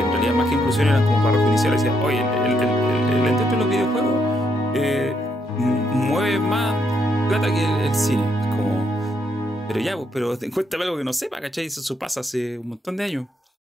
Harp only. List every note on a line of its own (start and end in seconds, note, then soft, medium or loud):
0.00 0.83 E2 soft
0.00 0.84 C#4 soft
0.00 0.51 G#4 soft
0.00 0.83 C#5 soft
0.00 1.88 G#5 soft
0.52 1.32 G#4 soft
0.80 4.70 G#2 soft
1.07 3.33 D#4 soft
1.33 2.75 G#4 soft
1.62 2.16 D#5 soft
1.89 4.23 G#5 soft
2.17 3.93 D#5 soft
2.47 4.86 B4 soft
2.76 3.63 G#4 soft
3.05 5.54 D#3 soft
3.34 5.61 D#4 soft
3.64 5.16 G#4 soft
3.94 4.54 D#5 soft
4.24 5.82 G#5 soft
4.55 8.45 D#5 soft
4.87 5.75 B4 soft
5.18 5.68 G#4 soft
5.48 9.71 G#2 soft
5.55 9.78 G#3 soft
5.62 9.85 D#4 soft
5.69 9.92 G#4 soft
5.76 9.99 B4 soft
5.83 10.06 G#5 soft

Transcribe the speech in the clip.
en realidad más que conclusiones eran como párrafo inicial, decía, oye, el, el, el, el- el- la industria de los videojuegos eh, mueve más plata que el, el cine. Es como, pero ya, pues, pero cuéntame algo que no sepa, ¿cachai? Eso, eso pasa hace un montón de años.